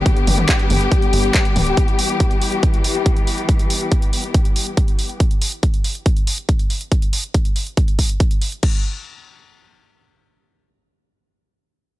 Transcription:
<<
  \new Staff \with { instrumentName = "String section" } { \clef bass \time 4/4 \key e \dorian \tempo 4 = 140 << { <g b g'>1~ | <g b g'>1~ | <g b g'>1 | r1 |
r1 | r1 | r1 | } \\ { d1 | e1~ | e1 | r1 |
r1 | r1 | r1 | } >> }
  \new Staff \with { instrumentName = "Analog synth bass" } { \clef bass \time 4/4 \key e \dorian r8 g,,8 r8 g,,8 r8 g,,8 r8 d,,8 | r1 | r1 | r1 |
r1 | r1 | r1 | }
  \new DrumStaff \with { instrumentName = "Drums" } \drummode { \time 4/4 <hh bd>16 hh16 <hho toml>16 <hh toml>16 <hc hh bd>16 hh16 <hho toml>16 hh16 <hh bd>16 hh16 hho16 hh16 <hc hh bd>16 hh16 <hho toml>16 hh16 | <hh bd>16 hh16 hho16 hh16 <hh bd>16 hh16 hho16 hh16 <hh bd>16 hh16 hho16 hh16 <hh bd>16 hh16 hho16 hh16 | <hh bd>16 hh16 hho16 hh16 <hh bd>16 hh16 hho16 hh16 <hh bd>16 hh16 hho16 hh16 <hh bd>16 hh16 hho16 hh16 | <hh bd>16 hh16 hho16 hh16 <hh bd>16 hh16 hho16 hh16 <hh bd>16 hh16 hho16 hh16 <hh bd>16 hh16 hho16 hh16 |
<hh bd>16 hh16 hho16 hh16 <hh bd>16 hh16 hho16 hh16 <hh bd>16 hh16 <hho bd>16 hh16 <hh bd>16 hh16 hho16 hh16 | <cymc bd>4 r4 r4 r4 | r4 r4 r4 r4 | }
>>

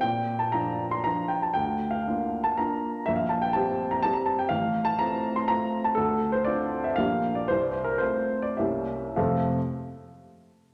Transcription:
\new Staff \with { instrumentName = "Grand piano" } { \time 3/4 \key f \major \tempo 4 = 118 << { g''8. a''16 bes''8. c'''16 bes''8 g''16 a''16 | g''8. f''4 a''16 bes''4 | e''16 f''16 a''16 g''16 a''8. bes''16 a''16 bes''16 a''16 g''16 | f''8. a''16 bes''8. c'''16 bes''8. a''16 |
a'8. c''16 d''8. e''16 f''8. d''16 | c''16 d''16 c''16 bes'16 c''8. d''16 e''4 | <f, c a c' f' a' f''>8 r2 r8 | } \\ { bes,4 <f d' f'>4 <f d' f'>4 | d,4 <bes d' f'>4 <bes d' f'>4 | bes,,4 <g c' g'>4 <g c' g'>4 | a,,4 <a c' f'>4 <a c' f'>4 |
d,4 <c' d' f'>4 <bes,, bes d' g'>4 | c,4 <a c' f'>4 <c, bes des' g'>4 | r2. | } >> }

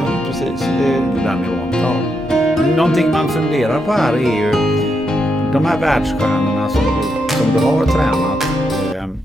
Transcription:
<<
  \new Staff \with { instrumentName = "Clean electric guitar" } { \time 4/4 \key c \minor \tempo 4 = 108 r1 | r1 | r1 | r16 bes'16 r16 c''8 r16 d''16 r8. bes'16 r16 c''8. r16 | }
  \new Staff \with { instrumentName = "Steel-string acoustic guitar" } { \time 4/4 \key c \minor bes'2. r4 | ees'8 f'4 g'16 aes'4~ aes'16 r8 bes'8 | aes'2. c''4 | c''4 r8 bes'8 c''4. g'8 | }
  \new Staff \with { instrumentName = "Steel-string acoustic guitar" } { \time 4/4 \key c \minor <bes, f bes c' f'>8 <bes c' f'>8 <bes, f bes c' f'>4 <f bes c' f'>8 <bes c' f'>8 <bes, f bes c' f'>8 <bes ees' f'>8 | <ees bes ees' f'>8 <bes ees' f'>8 <ees bes ees' f'>4 <ees bes ees' f'>8 <bes ees' f'>8 <ees bes ees' f'>8 <bes ees' f'>8 | <aes, ees aes c' ees' aes'>8 <aes c' ees' aes'>8 <aes, ees aes c' ees' aes'>4 <aes c' ees' aes'>8 <aes c' ees' aes'>8 <aes, ees aes c' ees' aes'>8 <aes c' ees' aes'>8 | <c ees c' d' g'>8 <c' d' g'>8 <c ees c' d' g'>4 <ees c' d' g'>8 <c' d' g'>8 <c ees c' d' g'>8 <c' d' g'>8 | }
  \new DrumStaff \with { instrumentName = "Drums" } \drummode { \time 4/4 r4 r4 r4 r4 | r4 r4 r4 r4 | r4 r4 r4 r4 | bd8 tamb8 hc8 tamb8 bd8 tamb8 hc8 tamb8 | }
>>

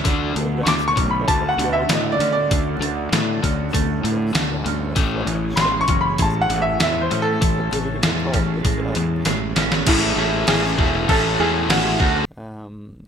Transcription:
<<
  \new Staff \with { instrumentName = "Upright piano" } { \time 4/4 \key a \major \tempo 4 = 98 r4 \tuplet 3/2 { <cis''' d'''>8 cis'''8 b''8 a''8 fis''8 e''8 dis''8 d''8 d''8~ } | d''2~ d''8 r4. | r4 \tuplet 3/2 { <b'' c'''>8 cis'''8 b''8 a''8 fis''8 e''8 e''8 c''8 a'8~ } | a'2~ a'8 r4. |
e'4 gis'4 a'8 gis'8 fis'8. r16 | }
  \new Staff \with { instrumentName = "Analog synth pad" } { \time 4/4 \key a \major << { <d a a'>1~ | <d a a'>1 | <e cis' cis''>1~ | <e cis' cis''>1 |
r1 | } \\ { fis'1~ | fis'1 | gis'1 | a''1 |
r1 | } >> }
  \new Staff \with { instrumentName = "Overdriven electric guitar" } { \time 4/4 \key a \major <d a d'>8 <d a>8 <d a>8 <d a>8 <d a>8 <d a>8 <d a>8 <d a>8 | <d a>8 <d a>8 <d a>8 <d a>8 <d a>8 <d a>8 <d a>8 <d a>8 | <a, e a>8 <a, e>8 <a, e>8 <a, e>8 <a, e>8 <a, e>8 <a, e>8 <a, e>8 | <a, e>8 <a, e>8 <a, e>8 <a, e>8 <a, e>8 <a, e>8 <a, e>8 <a, e>8 |
<a cis' e' a'>8 <a cis' e' a'>8 <a cis' e' a'>8 <a cis' e' a'>8 <a cis' e' a'>8 <a cis' e' a'>8 <a cis' e' a'>8 <d a d' fis' a'>8 | }
  \new Staff \with { instrumentName = "Clean electric guitar" } { \clef bass \time 4/4 \key a \major d8 d8 a8 cis'8 a8 d8 a8 cis'8 | d8 d8 a8 cis'8 a8 d8 a8 cis'8 | a,8 e8 gis8 cis'8 gis8 e8 gis8 cis'8 | a,8 e8 gis8 cis'8 gis8 e8 gis8 cis'8 |
<a, e gis cis' e'>8 <a, e gis cis' e'>8 <a, e gis cis' e'>8 <a, e gis cis' e'>8 <a, e gis cis' e'>8 <a, e gis cis' e'>8 <a, e gis cis' e'>8 <d a cis' fis'>8 | }
  \new Staff \with { instrumentName = "Fingered electric bass" } { \clef bass \time 4/4 \key a \major d,8 d,8 d,8 b,,8 d,8 d,8 a,8 d8 | d,8 d,8 a,8 d,8 d,8 a,8 d,8 d,8 | a,,8 a,,8 a,,8 fis,,8 a,,8 a,,8 e,8 a,8 | a,,8 a,,8 e,8 a,,8 a,,8 e,8 a,,8 a,,8 |
a,,8 a,,8 a,,8 e,,8 a,,8 e,8 a,,8 d,8 | }
  \new DrumStaff \with { instrumentName = "Drums" } \drummode { \time 4/4 <hho bd>8 hho8 <hho sn>8 <hho bd>8 <hho bd>8 hho8 <hho sn>8 <hho sn>8 | <hho bd>8 hho8 <hho sn>8 <hho bd>8 <hho bd>8 hho8 <hho sn>8 hho8 | <hho bd>8 hho8 <hho sn>8 <hho bd>8 <hho bd>8 hho8 <hho sn>8 <hho sn>8 | <hho bd>8 hho8 <hho sn>8 <hho bd>8 <hho bd>8 hho8 <hho sn>8 <hho sn>16 sn16 |
<cymc bd>4 <cymc sn>8 bd8 <cymc bd>4 <cymc sn>8 bd8 | }
>>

